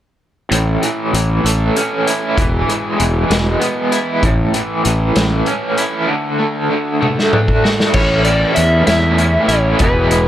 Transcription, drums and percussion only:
0.52 closed hi-hat
0.83 closed hi-hat
1.14 closed hi-hat
1.46 closed hi-hat
1.76 closed hi-hat
2.07 closed hi-hat
2.38 kick, closed hi-hat
2.69 closed hi-hat
3.00 closed hi-hat
3.31 snare, closed hi-hat
3.61 closed hi-hat
3.92 closed hi-hat
4.23 kick, closed hi-hat
4.54 closed hi-hat
4.85 closed hi-hat
5.16 snare, closed hi-hat
5.46 closed hi-hat
5.78 closed hi-hat
7.03 high tom
7.19 snare
7.33 mid tom
7.48 kick
7.65 snare
7.80 snare
7.94 kick, crash
8.25 closed hi-hat
8.56 closed hi-hat
8.87 snare, closed hi-hat
9.18 closed hi-hat
9.49 closed hi-hat
9.79 kick, closed hi-hat
10.11 closed hi-hat

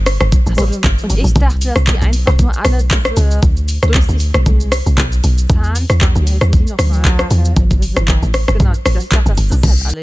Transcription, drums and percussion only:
0.06 cross-stick, open hi-hat, shaker
0.21 cross-stick, shaker
0.32 kick, shaker
0.46 shaker
0.58 cross-stick, open hi-hat, shaker
0.72 shaker
0.84 kick, clap, shaker
0.98 shaker
1.10 open hi-hat, shaker
1.24 shaker
1.36 kick, shaker
1.50 shaker
1.61 open hi-hat, shaker
1.76 cross-stick, shaker
1.87 kick, clap, shaker
2.02 shaker
2.13 open hi-hat, shaker
2.27 cross-stick, shaker
2.39 kick, shaker
2.53 shaker
2.65 cross-stick, open hi-hat, shaker
2.79 shaker
2.91 kick, clap, shaker
3.05 cross-stick, shaker
3.17 open hi-hat, shaker
3.31 shaker
3.43 kick, shaker
3.57 shaker
3.68 open hi-hat, shaker
3.83 cross-stick, shaker
3.94 kick, clap, shaker
4.09 shaker
4.20 open hi-hat, shaker
4.34 cross-stick, shaker
4.46 kick, shaker
4.60 shaker
4.72 cross-stick, open hi-hat, shaker
4.86 shaker
4.98 kick, clap, shaker
5.12 shaker
5.24 open hi-hat, shaker
5.38 shaker
5.49 kick, shaker
5.64 shaker
5.75 open hi-hat, shaker
5.90 cross-stick, shaker
6.01 kick, clap, shaker
6.16 shaker
6.27 open hi-hat, shaker
6.41 cross-stick, shaker
6.53 kick, shaker
6.67 shaker
6.79 cross-stick, open hi-hat, shaker
6.93 shaker
7.05 kick, clap, shaker
7.19 cross-stick, shaker
7.31 open hi-hat, shaker
7.45 shaker
7.56 kick, shaker
7.71 kick, shaker
7.82 open hi-hat, shaker
7.97 cross-stick, shaker
8.08 kick, clap, shaker
8.22 shaker
8.34 cross-stick, open hi-hat, shaker
8.48 cross-stick, shaker
8.60 kick, shaker
8.74 shaker
8.86 cross-stick, open hi-hat, shaker
9.00 shaker
9.11 kick, clap, shaker
9.26 shaker
9.37 open hi-hat, shaker
9.52 shaker
9.63 kick, crash, shaker
9.78 shaker
9.89 shaker

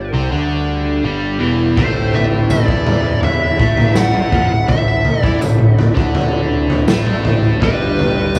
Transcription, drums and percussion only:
1.77 kick, floor tom
2.14 floor tom
2.50 floor tom, tambourine
2.68 kick
2.87 floor tom, mid tom
3.23 floor tom
3.60 kick
3.77 floor tom
3.95 snare, mid tom, tambourine
4.14 mid tom
4.32 kick, floor tom
4.68 kick, floor tom
5.05 floor tom
5.24 kick
5.41 floor tom, tambourine
5.79 floor tom
5.97 kick
6.15 floor tom
6.70 floor tom
6.88 snare, mid tom, tambourine
7.07 mid tom
7.25 floor tom
7.62 kick, floor tom
7.99 floor tom
8.35 floor tom, tambourine

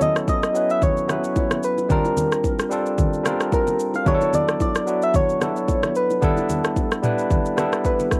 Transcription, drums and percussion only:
0.01 low bongo, low conga, shaker
0.16 cross-stick, shaker
0.28 kick, high bongo, shaker
0.43 cross-stick, shaker
0.55 shaker
0.70 shaker
0.82 kick, low conga, shaker
0.97 shaker
1.09 cross-stick, low bongo, shaker
1.24 shaker
1.36 kick, high bongo, shaker
1.51 cross-stick, low bongo, shaker
1.63 shaker
1.78 high bongo, shaker
1.90 kick, low conga, shaker
2.05 high bongo, shaker
2.17 low bongo, low conga, shaker
2.32 cross-stick, shaker
2.44 kick, high bongo, shaker
2.59 cross-stick, shaker
2.71 shaker
2.86 shaker
2.98 kick, low conga, shaker
3.13 shaker
3.25 cross-stick, low bongo, shaker
3.40 cross-stick, shaker
3.52 kick, high bongo, shaker
3.67 low bongo, shaker
3.79 shaker
3.94 high bongo, shaker
4.06 kick, low conga, shaker
4.21 high bongo, shaker
4.33 low bongo, low conga, shaker
4.48 cross-stick, shaker
4.60 kick, high bongo, shaker
4.75 cross-stick, shaker
4.87 shaker
5.02 shaker
5.14 kick, low conga, shaker
5.29 shaker
5.41 cross-stick, low bongo, shaker
5.56 shaker
5.68 kick, high bongo, shaker
5.83 cross-stick, low bongo, shaker
5.95 shaker
6.10 high bongo, shaker
6.22 kick, low conga, shaker
6.37 high bongo, shaker
6.50 low bongo, low conga, shaker
6.64 cross-stick, shaker
6.76 kick, high bongo, shaker
6.91 cross-stick, shaker
7.04 mid tom, shaker
7.18 shaker
7.31 kick, low conga, shaker
7.45 shaker
7.58 cross-stick, low bongo, shaker
7.73 cross-stick, shaker
7.85 kick, high bongo, shaker
8.00 low bongo, shaker
8.11 kick, cross-stick, shaker

